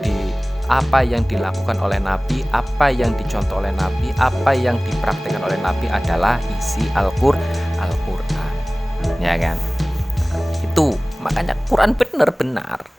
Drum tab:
CC |x---------------|----------------|----------------|----------------|
HH |x-xxx-x-xxx-x-x-|x-x-x-o-x-xxxxx-|x-xxx-x-xxx-x-x-|x-x-x-o-x-xxx-x-|
SD |----o-------o---|-o--o-----oooo--|----o-------o---|-o--o-------o---|
BD |o----oo---o-----|o-o--oo---------|o----oo---o-----|o-o--oo---------|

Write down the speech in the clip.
di apa yang dilakukan oleh Nabi, apa yang dicontoh oleh Nabi, apa yang dipraktekkan oleh Nabi adalah isi Al-Qur Al-Qur'an. Ya kan? Nah, itu makanya Quran benar-benar.